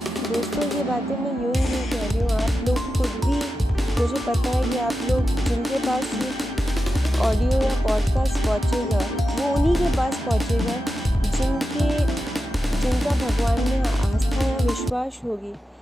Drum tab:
CC |----------------|x---------------|----------------|----------------|
HH |oo-oo-oo--------|o-o-o-o-o-o-oo-o|o-o-o-o-o-o-o-oo|o-o-o-o-o-o-o-o-|
SD |oooooooo--------|-oo-oo---oo--o--|o--oo---ooo-o--o|-oo-oo---oo-oooo|
BD |----------------|o-----oo----o--o|--o---oo------o-|o-----oo--------|

CC |----------------|----------------|----------------|----------------|
HH |o-o-o-ooooooooo-|o-o-o-o-o-o-oo-o|o-o-o-o-o-o-o-oo|o-o-o-o-o-o-o-o-|
SD |ooooo-oooooooo--|-oo-oo---oo--o--|o--oo---ooo-o--o|-oo-oo---o--oo-o|
BD |--------------oo|o-----oo----o--o|--o---oo------o-|o-----oo------o-|

CC |----------------|----------------|
HH |o-o-o-oooooooooo|o-o-o-o-o-o-oo--|
SD |-oooo-oooooooooo|-oo-oo---oo--o--|
BD |o---------------|o-----oo----o---|